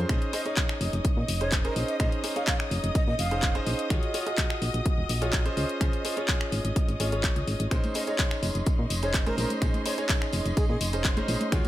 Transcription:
Already playing: string section A#4 C6
0.09 fm bass A#1, grand piano C#4 D#4 G#4 C5, string section D#5 D#6, finger snap, kick, closed hi-hat
0.22 closed hi-hat
0.33 grand piano C#4 D#4 G#4 C5, flute D#5, open hi-hat
0.46 grand piano C#4 D#4 G#4 C#5, flute D#5, closed hi-hat
0.57 finger snap, kick, clap, closed hi-hat
0.69 finger snap
0.81 fm bass F1, open hi-hat
0.93 fm bass F1, closed hi-hat
1.05 kick, closed hi-hat
1.17 fm bass A#2
1.28 fm bass F1, open hi-hat
1.41 grand piano C#4 D#4 G#4 C5, flute C#5, closed hi-hat
1.52 kick, clap, closed hi-hat
1.65 grand piano C#4 D#4 G#4 C5, flute A#4, closed hi-hat
1.76 fm bass A#1, open hi-hat
1.88 flute D#5, closed hi-hat
2.00 fm bass A#1, grand piano C#4 D#4 G#4 C5, flute D#5, finger snap, kick, closed hi-hat
2.12 closed hi-hat
2.24 grand piano C#4 D#4 G#4 C5, open hi-hat
2.36 grand piano C#4 D#4 G#4 C#5, flute F5, closed hi-hat
2.47 flute F5, finger snap, kick, clap, closed hi-hat
2.60 finger snap
2.71 fm bass F1, open hi-hat
2.84 fm bass F1, closed hi-hat
2.95 flute D#5, kick, closed hi-hat
3.07 fm bass A#2, flute D#5
3.19 fm bass F1, flute F5, open hi-hat
3.31 grand piano C#4 D#4 G#4 C5, closed hi-hat
3.42 kick, clap, closed hi-hat
3.55 grand piano C#4 D#4 G#4 C5, closed hi-hat
3.67 fm bass A#1, open hi-hat
3.79 closed hi-hat
3.90 fm bass D#2, grand piano F4 F#4 G#4 C#5, finger snap, kick, closed hi-hat
4.03 closed hi-hat
4.14 grand piano F4 F#4 G#4 C#5, open hi-hat
4.27 grand piano F4 F#4 G#4 D#5, closed hi-hat
4.38 finger snap, kick, clap, closed hi-hat
4.50 finger snap
4.62 fm bass A#1, open hi-hat
4.74 fm bass A#1, closed hi-hat
4.86 kick, closed hi-hat
4.98 fm bass D#1
5.09 fm bass A#1, open hi-hat
5.22 grand piano F4 F#4 G#4 C#5, closed hi-hat
5.33 kick, clap, closed hi-hat
5.46 grand piano C#4 F4 G#4 C5, closed hi-hat
5.57 fm bass C#2, open hi-hat
5.69 closed hi-hat
5.81 fm bass C#2, grand piano C#4 F4 G#4 C5, finger snap, kick, closed hi-hat
5.93 closed hi-hat
6.05 grand piano C#4 F4 G#4 C5, open hi-hat
6.17 grand piano C#4 F4 G#4 C#5, closed hi-hat
6.28 finger snap, kick, clap, closed hi-hat
6.41 finger snap
6.52 fm bass G#1, open hi-hat
6.65 fm bass G#1, closed hi-hat
6.76 kick, closed hi-hat
6.88 fm bass G#1, closed hi-hat
7.00 fm bass G#1, grand piano C#4 F4 G#4 C#5, open hi-hat
7.12 grand piano C#4 F4 G#4 C#5, closed hi-hat
7.23 kick, clap, closed hi-hat
7.36 fm bass C#2, closed hi-hat
7.48 fm bass G#1, open hi-hat
7.60 fm bass G#1, closed hi-hat
7.71 fm bass A#1, grand piano C#4 D#4 G#4 C5, string section D#5 C6, finger snap, kick, closed hi-hat, tambourine
7.84 closed hi-hat, tambourine, high conga
7.94 grand piano C#4 D#4 G#4 C5, flute D#5, open hi-hat, tambourine
8.07 grand piano C#4 D#4 G#4 C#5, flute D#5, closed hi-hat, tambourine
8.19 finger snap, kick, clap, closed hi-hat, tambourine
8.31 finger snap, tambourine
8.43 fm bass F1, open hi-hat, tambourine
8.55 fm bass F1, closed hi-hat, tambourine
8.66 kick, closed hi-hat, tambourine
8.79 fm bass A#2
8.90 fm bass F1, open hi-hat, tambourine
9.03 grand piano C#4 D#4 G#4 C5, flute C#5, closed hi-hat, tambourine
9.14 kick, clap, closed hi-hat, tambourine
9.26 grand piano C#4 D#4 G#4 C5, flute A#4, closed hi-hat, high conga
9.37 fm bass A#1, flute A#4, open hi-hat, tambourine, high conga
9.50 closed hi-hat, tambourine, high conga
9.62 fm bass A#1, grand piano C#4 D#4 G#4 C5, finger snap, kick, closed hi-hat, tambourine
9.74 closed hi-hat, tambourine, high conga
9.85 grand piano C#4 D#4 G#4 C5, flute C#5, open hi-hat, tambourine
9.98 grand piano C#4 D#4 G#4 C#5, flute C#5, closed hi-hat, tambourine
10.09 finger snap, kick, clap, closed hi-hat, tambourine
10.22 finger snap, tambourine
10.33 fm bass F1, open hi-hat, tambourine
10.45 fm bass F1, closed hi-hat, tambourine
10.57 flute G#4, kick, closed hi-hat, tambourine
10.69 fm bass A#2, flute G#4
10.81 fm bass F1, open hi-hat, tambourine
10.93 grand piano C#4 D#4 G#4 C5, closed hi-hat, tambourine
11.04 kick, clap, closed hi-hat, tambourine
11.17 grand piano C#4 D#4 G#4 C5, closed hi-hat, high conga
11.28 fm bass A#1, open hi-hat, tambourine, high conga
11.41 closed hi-hat, tambourine, high conga
11.52 fm bass D#2, grand piano F4 F#4 G#4 C#5, finger snap, kick, closed hi-hat, tambourine
11.65 tambourine

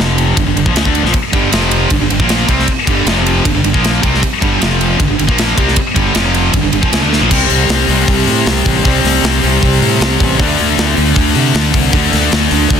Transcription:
0.00 fingered electric bass F1, distorted electric guitar F2 C3 F3
0.18 ride
0.37 fingered electric bass G1, distorted electric guitar G2 D3, kick, ride
0.46 fingered electric bass G1, distorted electric guitar G2 D3
0.56 fingered electric bass G1, distorted electric guitar G2 D3, ride
0.66 fingered electric bass A#1, distorted electric guitar A#2 F3, kick
0.74 fingered electric bass C#2, distorted electric guitar C#3 G#3, snare, ride
0.85 fingered electric bass D2, distorted electric guitar D3 A3 D4, kick
0.95 ride
1.03 fingered electric bass A#1, distorted electric guitar A#2 F3, snare
1.13 muted distorted electric guitar stroke, muted fingered electric bass stroke, kick, ride
1.32 fingered electric bass G1, distorted electric guitar G2 D3 G3, kick, ride
1.50 fingered electric bass F1, distorted electric guitar F2 C3 F3, snare, ride
1.71 ride
1.90 fingered electric bass G1, distorted electric guitar G2 D3, kick, ride
2.00 fingered electric bass G1, distorted electric guitar G2 D3
2.10 fingered electric bass G1, distorted electric guitar G2 D3, ride
2.19 fingered electric bass A#1, distorted electric guitar A#2 F3 A#3, kick
2.29 snare, ride
2.48 fingered electric bass C2, distorted electric guitar C3 G3 C4, kick, ride
2.59 snare
2.68 muted fingered electric bass stroke, muted distorted electric guitar stroke, kick, ride
2.87 fingered electric bass G1, distorted electric guitar G2 D3 G3, kick, ride
3.06 fingered electric bass F1, distorted electric guitar F2 C3 F3, snare, ride
3.26 ride
3.45 fingered electric bass G1, distorted electric guitar G2 D3, kick, ride
3.55 fingered electric bass G1, distorted electric guitar G2 D3
3.64 fingered electric bass G1, distorted electric guitar G2 D3, ride
3.74 fingered electric bass A#1, distorted electric guitar A#2 F3 A#3, kick
3.84 snare, ride
4.03 fingered electric bass C2, distorted electric guitar C3 G3 C4, kick, ride
4.15 snare
4.23 muted fingered electric bass stroke, muted distorted electric guitar stroke, kick, ride
4.41 fingered electric bass G1, distorted electric guitar G2 D3 G3, kick, ride
4.60 fingered electric bass F1, distorted electric guitar F2 C3 F3, snare, ride
4.81 ride
5.00 fingered electric bass G1, distorted electric guitar G2 D3, kick, ride
5.09 fingered electric bass G1, distorted electric guitar G2 D3
5.19 fingered electric bass G1, distorted electric guitar G2 D3, ride
5.28 fingered electric bass A#1, distorted electric guitar A#2 F3 A#3, kick
5.38 snare, ride
5.56 fingered electric bass C2, distorted electric guitar C3 G3 C4, kick, ride
5.68 snare
5.76 muted distorted electric guitar stroke, muted fingered electric bass stroke, kick, ride
5.94 fingered electric bass G1, distorted electric guitar G2 D3 G3, kick, ride
6.14 fingered electric bass F1, distorted electric guitar F2 C3 F3, snare, ride
6.34 ride
6.54 fingered electric bass G1, distorted electric guitar G2 D3, kick, ride
6.63 fingered electric bass G1, distorted electric guitar G2 D3
6.72 fingered electric bass G1, distorted electric guitar G2 D3, ride
6.81 fingered electric bass A#1, distorted electric guitar A#2 F3, kick
6.91 fingered electric bass C#2, distorted electric guitar C#3 G#3, snare, ride
7.01 fingered electric bass D2, distorted electric guitar D3 A3 D4
7.13 snare
7.20 fingered electric bass A#1, distorted electric guitar A#2 F3
7.29 fingered electric bass C2, distorted electric guitar C3 G3 C4, kick, crash
7.50 fingered electric bass C2, open hi-hat
7.69 fingered electric bass C2, snare, open hi-hat
7.88 fingered electric bass C2, distorted electric guitar C3 G3 C4, open hi-hat
8.08 fingered electric bass C2, kick, open hi-hat
8.27 fingered electric bass A2, open hi-hat
8.46 fingered electric bass C2, snare, open hi-hat
8.66 fingered electric bass A1, kick, open hi-hat
8.84 fingered electric bass C2, distorted electric guitar C3 G3 C4, kick, open hi-hat
9.04 fingered electric bass C2, snare, open hi-hat
9.23 fingered electric bass C2, snare, open hi-hat
9.42 fingered electric bass C2, distorted electric guitar C3 G3 C4, open hi-hat
9.63 fingered electric bass C2, kick, open hi-hat
9.81 fingered electric bass A2, open hi-hat
10.01 fingered electric bass C2, snare, open hi-hat
10.20 fingered electric bass A1, kick, open hi-hat
10.38 fingered electric bass D2, distorted electric guitar D3 A3 D4, kick, open hi-hat
10.58 fingered electric bass D2, open hi-hat
10.78 fingered electric bass D2, snare, open hi-hat
10.96 fingered electric bass D2, distorted electric guitar D3 A3 D4, open hi-hat
11.16 fingered electric bass D2, kick, open hi-hat
11.35 fingered electric bass C3, open hi-hat
11.54 fingered electric bass D2, snare, open hi-hat
11.74 fingered electric bass C2, kick, open hi-hat
11.92 fingered electric bass D2, distorted electric guitar D3 A3 D4, kick, open hi-hat
12.13 fingered electric bass D2, snare, open hi-hat
12.32 fingered electric bass D2, snare, open hi-hat
12.50 fingered electric bass D2, distorted electric guitar D3 A3 D4, open hi-hat
12.70 fingered electric bass D2, kick, open hi-hat

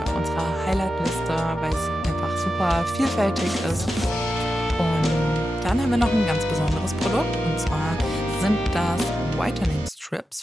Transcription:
Already playing: french horn section A#3 G4, tonewheel organ A#3 D#4 G4
0.05 fingered electric bass D#2, grand piano D#3 A#3 D#4 G4 D5, trumpet A#4, tonewheel organ D5, french horn section D5, kick, closed hi-hat
0.39 closed hi-hat
0.56 trumpet A4
0.73 trumpet A#4, kick, closed hi-hat
1.04 fingered electric bass A#1, grand piano A#3 D#4 G4 D5, snare, closed hi-hat
1.38 closed hi-hat
1.56 trumpet A#4
1.72 fingered electric bass E2, trumpet D5, kick, closed hi-hat
2.03 fingered electric bass F2, tonewheel organ D3 F3 F4, grand piano A#3 D4 F4 D5, french horn section D4 F4 A#4, trumpet D5, kick, closed hi-hat
2.37 closed hi-hat
2.70 kick, snare, closed hi-hat
3.02 fingered electric bass F2, tonewheel organ D#3 A3 C4 F4, grand piano A3 D#4 F4 C5, french horn section C4 D#4 A4, horn section F4, snare
3.06 horn section A3 C4
3.38 snare
3.55 snare
3.70 fingered electric bass A1, horn section G4, floor tom
3.88 snare
4.01 fingered electric bass A#1, grand piano A#2 A#3 F4 A4 C5, tonewheel organ F3 A#3 D4 F4, kick, crash
4.06 horn section D4 F4 A4
4.11 grand piano D5
4.37 ride
4.70 fingered electric bass F1, kick, ride
5.01 fingered electric bass A#1, grand piano A#3 F4 A#4 A5, snare, ride
5.05 horn section D4 F4 A#4
5.10 grand piano C5
5.36 ride
5.69 fingered electric bass F#1, kick, ride
6.00 fingered electric bass G1, grand piano G2 B3 F4 G4 D#5, tonewheel organ F3 G3 B3 D#4, horn section D#4 F4, kick, ride
6.05 horn section B4
6.35 ride
6.68 fingered electric bass F1, horn section G4, kick, snare, ride
7.00 fingered electric bass A#1, grand piano A#3 F4 G4 A#4, horn section D#4 F4 A#4, snare, ride
7.06 grand piano B3
7.33 ride
7.67 fingered electric bass F#1, horn section G#4, kick, ride
7.98 fingered electric bass G1, grand piano G2 A#3 D4 G4 C5, tonewheel organ D#3 A#3 C4, horn section A#3 D#4 G4, kick, ride
8.06 grand piano D#4
8.33 ride
8.66 fingered electric bass F1, kick, ride
8.98 fingered electric bass A#1, grand piano A#3 D#4 G4 D5, horn section A#3 C4 F4, snare, ride
9.07 grand piano D#5
9.32 ride
9.65 fingered electric bass E1, kick, ride

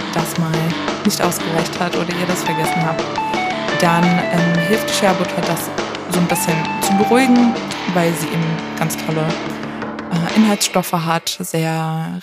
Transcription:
0.00 picked electric bass G1, overdriven electric guitar G2 D3 G3, kick, open hi-hat
0.18 picked electric bass E1, overdriven electric guitar G2 D3, snare
0.35 picked electric bass G1, overdriven electric guitar G2 D3, kick, open hi-hat
0.54 picked electric bass G1, overdriven electric guitar G2 D3, snare
0.70 picked electric bass G1, overdriven electric guitar G2 D3 G3, kick, open hi-hat
0.88 picked electric bass G1, overdriven electric guitar G2 D3, snare
1.05 picked electric bass G1, overdriven electric guitar G2 D3, kick, open hi-hat
1.23 picked electric bass G1, overdriven electric guitar G2 D3, snare
1.32 kick
1.40 picked electric bass G1, overdriven electric guitar G2 D3 G3, kick, open hi-hat
1.59 picked electric bass E1, overdriven electric guitar G2 D3, snare
1.75 picked electric bass G1, overdriven electric guitar G2 D3, kick, snare
1.94 picked electric bass E1, overdriven electric guitar G2 D3, snare
2.11 picked electric bass D1, overdriven electric guitar D2 A2 D3, kick, open hi-hat
2.29 picked electric bass A1, snare
2.46 picked electric bass D1, lead electric guitar A5, kick, open hi-hat
2.62 picked electric bass D1, snare
2.67 lead electric guitar F#5
2.72 kick
2.81 picked electric bass D1, lead electric guitar E5, kick, open hi-hat
2.98 picked electric bass A1, lead electric guitar D5, snare
3.16 picked electric bass D1, lead electric guitar A5, kick, open hi-hat
3.34 picked electric bass D1, lead electric guitar F#5, snare
3.50 picked electric bass D1, overdriven electric guitar D2 A2 D3, lead electric guitar E5, kick, open hi-hat
3.68 picked electric bass A1, lead electric guitar D5, snare
3.85 picked electric bass D1, lead electric guitar A5, kick, open hi-hat
4.02 picked electric bass D1, lead electric guitar F#5, snare
4.11 kick
4.20 picked electric bass D1, lead electric guitar E5, kick, open hi-hat
4.37 picked electric bass A1, lead electric guitar D5, snare
4.54 picked electric bass D1, lead electric guitar D5, kick, open hi-hat
4.72 picked electric bass F#1, snare
4.90 picked electric bass G1, overdriven electric guitar G2 D3 G3, kick, open hi-hat
5.08 picked electric bass D1, snare
5.25 picked electric bass G1, kick, open hi-hat
5.43 picked electric bass G1, snare
5.51 kick
5.60 picked electric bass G1, kick, open hi-hat
5.78 picked electric bass D1, snare
5.95 picked electric bass G1, kick, open hi-hat
6.14 picked electric bass G1, snare
6.30 picked electric bass G1, overdriven electric guitar G2 D3 G3, lead electric guitar A5, kick, open hi-hat
6.47 picked electric bass D1, lead electric guitar A5, snare
6.65 picked electric bass G1, lead electric guitar A5, kick, open hi-hat
6.82 picked electric bass G1, lead electric guitar G5, snare
6.92 kick
7.00 picked electric bass G1, kick, snare
7.18 picked electric bass D1, snare
7.36 picked electric bass G1, kick, snare
7.53 picked electric bass C#2, snare
7.70 picked electric bass D1, overdriven electric guitar D2 A2 D3, kick, crash
7.89 kick, crash
8.07 crash
8.24 kick, crash
8.42 crash
8.59 kick, crash
8.77 crash
8.93 kick, crash
9.11 crash
9.29 snare
9.46 high tom
9.63 high tom
9.82 mid tom
9.99 mid tom
10.16 floor tom
10.29 picked electric bass D1, overdriven electric guitar D2 A2, kick, snare, crash
10.33 overdriven electric guitar D3

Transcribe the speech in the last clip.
das mal nicht ausgereicht hat oder ihr das vergessen habt, dann ähm, hilft die Shea Butter, das so ein bisschen zu beruhigen, weil sie eben ganz tolle Inhaltsstoffe hat, sehr